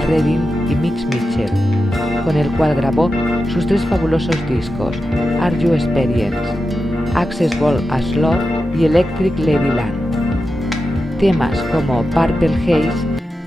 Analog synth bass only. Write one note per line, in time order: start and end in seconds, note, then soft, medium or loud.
0.00 0.69 G1 loud
1.52 1.88 G2 medium
1.92 3.09 G1 medium
3.12 3.89 G1 loud
3.92 4.13 A#1 medium
4.15 5.09 G1 medium
5.12 6.29 G1 medium
6.32 7.09 G1 medium
7.52 8.29 G1 medium
8.32 9.49 G1 medium
9.52 10.29 G1 medium
10.32 10.53 A#1 medium
10.56 11.49 G1 medium
11.52 12.69 G1 medium
12.72 13.19 G1 loud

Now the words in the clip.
Redding y Mitch Mitchell, con el cual grabó sus tres fabulosos discos Are You Experience, Access Ball as Love y Electric Ladyland. Temas como Purple Haze